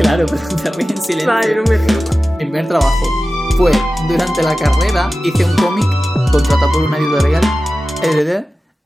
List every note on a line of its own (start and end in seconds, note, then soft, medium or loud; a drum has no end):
0.00 0.59 D2 loud
0.00 2.77 F#3 medium
0.00 0.95 D4 medium
0.00 2.77 A4 medium
0.04 snare loud
0.04 closed hi-hat medium
0.28 closed hi-hat medium
0.50 closed hi-hat medium
0.58 closed hi-hat medium
0.66 closed hi-hat medium
0.73 closed hi-hat medium
0.81 closed hi-hat medium
0.89 closed hi-hat medium
0.96 2.79 E4 medium
0.96 closed hi-hat medium
1.04 closed hi-hat medium
1.12 closed hi-hat medium
1.20 closed hi-hat medium
1.43 closed hi-hat medium
1.66 2.10 D2 loud
1.66 closed hi-hat medium
1.89 snare loud
1.89 closed hi-hat soft
1.95 closed hi-hat medium
2.00 closed hi-hat medium
2.06 closed hi-hat medium
2.12 2.34 D2 loud
2.12 closed hi-hat medium
2.23 closed hi-hat soft
2.81 3.47 E1 loud
2.81 4.64 E3 medium
2.81 6.47 B3 medium
2.81 4.64 G4 medium
2.81 3.03 B5 loud
2.81 closed hi-hat medium
2.81 crash loud
3.04 3.26 C6 medium
3.04 closed hi-hat medium
3.27 3.59 D6 loud
3.50 4.32 E1 loud
3.50 closed hi-hat medium
3.61 3.73 E6 medium
3.73 4.62 G5 medium
3.73 3.95 C6 medium
3.73 snare loud
3.73 closed hi-hat medium
3.97 4.18 B5 medium
3.97 closed hi-hat medium
4.19 4.63 C6 medium
4.19 closed hi-hat medium
4.27 4.50 F#1 loud
4.27 closed hi-hat medium
4.35 closed hi-hat medium
4.42 closed hi-hat medium
4.48 4.65 E1 loud
4.48 closed hi-hat medium
4.58 closed hi-hat medium
4.66 5.10 B1 loud
4.66 8.19 D3 medium
4.66 8.19 F#4 medium
4.66 4.88 C6 loud
4.66 closed hi-hat medium
4.73 closed hi-hat medium
4.81 closed hi-hat medium
4.89 5.11 D6 medium
4.89 closed hi-hat medium
5.12 5.44 E6 medium
5.12 closed hi-hat medium
5.35 5.57 F#2 loud
5.35 open hi-hat medium
5.47 5.57 F#6 medium
5.58 6.01 B5 medium
5.58 5.80 D6 medium
5.58 snare loud
5.58 closed hi-hat medium
5.81 6.14 F#2 loud
5.81 6.24 E6 medium
5.81 closed hi-hat medium
6.04 closed hi-hat medium
6.16 6.27 B2 loud
6.27 6.49 B1 loud
6.27 6.49 F#6 medium
6.27 closed hi-hat soft
6.33 closed hi-hat medium
6.39 closed hi-hat medium
6.45 closed hi-hat medium
6.50 6.86 D2 loud
6.50 8.19 A3 medium
6.50 6.72 B5 loud
6.50 closed hi-hat medium
6.73 6.95 C6 medium
6.73 closed hi-hat medium
6.85 7.18 D3 loud
6.96 7.29 D6 loud
7.19 7.97 D2 loud
7.19 closed hi-hat medium
7.32 7.42 E6 medium
7.42 8.19 A5 medium
7.42 7.64 C6 medium
7.42 snare loud
7.42 closed hi-hat medium
7.66 7.88 B5 medium
7.66 closed hi-hat medium
7.88 8.19 C6 medium
7.88 closed hi-hat medium
7.96 closed hi-hat medium
8.04 closed hi-hat medium
8.12 closed hi-hat medium